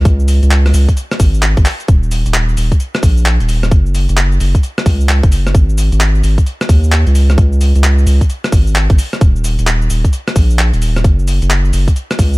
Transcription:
0.05 sub bass C#2, kick, closed hi-hat, shaker
0.20 shaker
0.28 open hi-hat, shaker
0.43 sub bass C#2, closed hi-hat, shaker
0.51 clap, shaker
0.66 cross-stick, open hi-hat, shaker
0.74 sub bass C#2, open hi-hat, shaker
0.89 kick, closed hi-hat, shaker
0.97 closed hi-hat, shaker
1.11 cross-stick, closed hi-hat, shaker
1.20 sub bass G#1, kick, open hi-hat, shaker
1.34 shaker
1.43 clap, shaker
1.57 sub bass G#1, kick, closed hi-hat, shaker
1.66 clap, open hi-hat, shaker
1.80 closed hi-hat, shaker
1.88 sub bass D#1, kick, closed hi-hat, shaker
2.03 shaker
2.11 open hi-hat, shaker
2.26 sub bass D#1, closed hi-hat, shaker
2.34 clap, shaker
2.49 shaker
2.57 sub bass D#1, open hi-hat, shaker
2.72 kick, closed hi-hat, shaker
2.80 closed hi-hat, shaker
2.95 cross-stick, closed hi-hat, shaker
3.03 sub bass A#1, kick, open hi-hat, shaker
3.18 shaker
3.26 clap, shaker
3.40 sub bass D#1, closed hi-hat, shaker
3.49 open hi-hat, shaker
3.63 cross-stick, closed hi-hat, shaker
3.71 sub bass F#1, kick, closed hi-hat, shaker
3.86 shaker
3.95 open hi-hat, shaker
4.09 sub bass F#1, closed hi-hat, shaker
4.17 clap, shaker
4.32 shaker
4.40 sub bass F#1, open hi-hat, shaker
4.55 kick, closed hi-hat, shaker
4.63 closed hi-hat, shaker
4.78 cross-stick, closed hi-hat, shaker
4.86 sub bass C#2, kick, open hi-hat, shaker
5.01 shaker
5.09 clap, shaker
5.23 sub bass F#1, kick, closed hi-hat, shaker
5.32 open hi-hat, shaker
5.47 cross-stick, closed hi-hat, shaker
5.55 sub bass G#1, kick, closed hi-hat, shaker
5.70 shaker
5.78 open hi-hat, shaker
5.92 sub bass G#1, closed hi-hat, shaker
6.01 clap, shaker
6.15 shaker
6.23 sub bass G#1, open hi-hat, shaker
6.38 kick, closed hi-hat, shaker
6.46 closed hi-hat, shaker
6.61 cross-stick, closed hi-hat, shaker
6.69 sub bass D#2, kick, open hi-hat, shaker
6.84 shaker
6.92 clap, shaker
7.07 sub bass C#2, closed hi-hat, shaker
7.15 open hi-hat, shaker
7.30 cross-stick, closed hi-hat, shaker
7.38 sub bass C#2, kick, closed hi-hat, shaker
7.53 shaker
7.61 open hi-hat, shaker
7.75 sub bass C#2, closed hi-hat, shaker
7.84 clap, shaker
7.98 shaker
8.07 sub bass C#2, open hi-hat, shaker
8.21 kick, closed hi-hat, shaker
8.30 closed hi-hat, shaker
8.44 cross-stick, closed hi-hat, shaker
8.52 sub bass G#1, kick, open hi-hat, shaker
8.67 shaker
8.76 clap, shaker
8.90 sub bass G#1, kick, closed hi-hat, shaker
8.98 open hi-hat, shaker
9.13 cross-stick, closed hi-hat, shaker
9.21 sub bass D#1, kick, closed hi-hat, shaker
9.36 shaker
9.44 open hi-hat, shaker
9.59 sub bass D#1, closed hi-hat, shaker
9.67 clap, shaker
9.82 shaker
9.90 sub bass D#1, open hi-hat, shaker
10.05 kick, closed hi-hat, shaker
10.13 closed hi-hat, shaker
10.28 cross-stick, closed hi-hat, shaker
10.36 sub bass A#1, kick, open hi-hat, shaker
10.51 shaker
10.59 clap, shaker
10.73 sub bass D#1, closed hi-hat, shaker
10.82 open hi-hat, shaker
10.96 cross-stick, closed hi-hat, shaker
11.04 sub bass F#1, kick, closed hi-hat, shaker
11.19 shaker
11.28 open hi-hat, shaker
11.42 sub bass F#1, closed hi-hat, shaker
11.50 clap, shaker
11.65 shaker
11.73 sub bass F#1, open hi-hat, shaker
11.88 kick, closed hi-hat, shaker
11.96 closed hi-hat, shaker
12.11 cross-stick, closed hi-hat, shaker
12.19 sub bass C#2, kick, open hi-hat, shaker
12.34 shaker

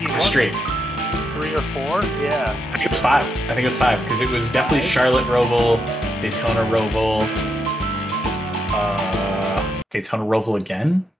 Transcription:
Already playing: fingered electric bass A1
0.07 overdriven electric guitar A2 E3, saxophone section A3 C#4 G4, upright piano G5, snare, ride
0.23 fingered electric bass A1, overdriven electric guitar A2 F#3, kick, snare, ride
0.53 overdriven electric guitar A2 E3, upright piano C6, snare, ride
0.65 fingered electric bass D2, overdriven electric guitar A2 E3, upright piano D#6, kick, ride
0.70 upright piano E6
0.97 overdriven electric guitar A2 E3, upright piano G5 E6, snare, ride
1.12 fingered electric bass C#2, overdriven electric guitar A2 E3, saxophone section A3 C#4 G4, kick, snare, ride
1.42 overdriven electric guitar A2 E3, snare, ride
1.57 fingered electric bass A1, overdriven electric guitar A2 E3, kick, snare, ride
1.86 overdriven electric guitar A2 E3, snare, ride
2.01 fingered electric bass A1, overdriven electric guitar A2 F#3, saxophone section A3 C#4 G4, kick, snare, ride
2.27 overdriven electric guitar A2, upright piano G#5, ride
2.32 overdriven electric guitar E3, upright piano A5, snare
2.46 fingered electric bass D2, overdriven electric guitar A2 E3, kick, ride
2.75 overdriven electric guitar A2 E3, upright piano G5, snare, ride
2.90 fingered electric bass C#2, overdriven electric guitar A2 E3, saxophone section A3 C#4 G4, upright piano E5, kick, snare, ride
3.08 upright piano C5
3.20 overdriven electric guitar A2 E3, upright piano A4, snare, ride
3.35 fingered electric bass A1, overdriven electric guitar A2 E3, kick, ride
3.64 overdriven electric guitar A2 E3, saxophone section A3 C#4 G4, snare, ride
3.80 fingered electric bass A1, overdriven electric guitar A2 F#3, kick, snare, ride
4.09 overdriven electric guitar A2 E3, upright piano C6, snare, ride
4.24 fingered electric bass D2, overdriven electric guitar A2 E3, upright piano E6, kick, snare, ride
4.53 overdriven electric guitar A2 E3, upright piano C6, snare, ride
4.68 fingered electric bass C#2, overdriven electric guitar A2 E3, saxophone section A3 C#4 E4, upright piano A5, kick, snare, ride
4.98 overdriven electric guitar A2 E3, upright piano G5, snare, ride
5.13 fingered electric bass D2, overdriven electric guitar D3 A3, upright piano C6, kick, snare, ride
5.42 overdriven electric guitar D3 A3, upright piano A5, snare, ride
5.57 fingered electric bass D2, overdriven electric guitar D3 B3, saxophone section C4 D4 F#4, upright piano E5, kick, snare, ride
5.87 overdriven electric guitar D3 A3, upright piano D#5, snare, ride
6.02 fingered electric bass G2, overdriven electric guitar D3 A3, upright piano D5, kick, snare, ride
6.31 overdriven electric guitar D3 A3, upright piano D5, snare, ride
6.46 fingered electric bass F#2, overdriven electric guitar D3 A3, saxophone section C4 D4 F#4, kick, snare, ride
6.75 overdriven electric guitar D3 A3, snare, ride
6.91 fingered electric bass D2, overdriven electric guitar D3 A3, kick, snare, ride
7.19 overdriven electric guitar D3 A3, saxophone section C4 D4 E4, snare, ride
7.36 fingered electric bass D2, overdriven electric guitar D3 B3, kick, snare, ride
7.65 overdriven electric guitar D3 A3, upright piano C6, snare, ride
7.80 fingered electric bass G2, overdriven electric guitar D3 A3, upright piano E6, kick, ride
8.09 overdriven electric guitar D3 A3, upright piano C6, snare, ride
8.24 fingered electric bass F#2, overdriven electric guitar D3 A3, saxophone section C4 D4 F#4, upright piano A5, kick, snare, ride
8.54 overdriven electric guitar D3 A3, upright piano A5, snare, ride
8.69 fingered electric bass A1, overdriven electric guitar A2 E3, upright piano C6, kick, snare, ride
8.98 overdriven electric guitar A2 E3, upright piano A5, snare, ride
9.12 fingered electric bass A1, overdriven electric guitar A2 F#3, saxophone section C#4 G4 A4, upright piano E5, kick, snare, ride
9.41 overdriven electric guitar A2 E3, upright piano E5, snare, ride
9.57 fingered electric bass D2, overdriven electric guitar A2 E3, upright piano C5, kick, ride

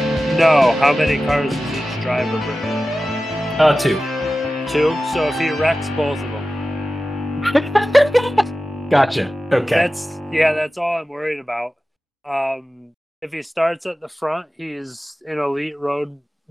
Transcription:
Already playing: picked electric bass D2, overdriven electric guitar D3 F#3 A3 C4 D4 F#4 A4, analog synth lead C5
0.15 picked electric bass D2, overdriven electric guitar D3 F#3 A3 C4 D4 F#4 A4, kick, closed hi-hat
0.29 snare
0.39 picked electric bass D3, overdriven electric guitar C4 D4 A4, closed hi-hat
0.59 picked electric bass D2, overdriven electric guitar D3 F#3 A3 C4 D4 F#4 A4, snare, closed hi-hat
0.83 picked electric bass D3, overdriven electric guitar A3 C4 D4 F#4 A4, closed hi-hat
1.04 picked electric bass D2, overdriven electric guitar F#3 C4 D4 A4, kick, closed hi-hat
1.28 picked electric bass D3, overdriven electric guitar F#3 C4 D4 A4, kick, closed hi-hat
1.50 picked electric bass A#1, overdriven electric guitar D3 F#3 A3 C4 D4 F#4 A4, snare, closed hi-hat
1.72 picked electric bass A1, overdriven electric guitar A2 E3 A3 C4 E4 A4, closed hi-hat
1.95 picked electric bass A1, overdriven electric guitar C4 E4 A4
2.18 picked electric bass A2, overdriven electric guitar E4 A4, analog synth lead A4
2.39 picked electric bass A1, overdriven electric guitar C4 E4 A4, analog synth lead B4
2.63 picked electric bass A2, overdriven electric guitar E4 A4, analog synth lead D5
2.85 picked electric bass A1, overdriven electric guitar C4 E4 A4, analog synth lead E5
3.07 picked electric bass A2, overdriven electric guitar C4 E4 A4
3.29 picked electric bass A1, overdriven electric guitar C4 E4 A4
3.52 picked electric bass B1, overdriven electric guitar E4 A4
3.74 picked electric bass C2, overdriven electric guitar G3 C4 E4, analog synth lead D5
3.98 picked electric bass C3, overdriven electric guitar C4 E4, analog synth lead C5
4.20 picked electric bass C2, overdriven electric guitar G3 C4 E4, analog synth lead C5
4.42 picked electric bass C3, overdriven electric guitar C4 E4
4.66 picked electric bass C2, overdriven electric guitar G3 C4 E4, analog synth lead B5
4.88 picked electric bass C3, overdriven electric guitar G3 C4 E4, analog synth lead A5
5.11 picked electric bass C2, overdriven electric guitar G3 C4 E4, analog synth lead G5
5.34 picked electric bass C3, overdriven electric guitar C4 E4, analog synth lead G5
5.57 picked electric bass G1, overdriven electric guitar B3 D4
5.61 overdriven electric guitar G4

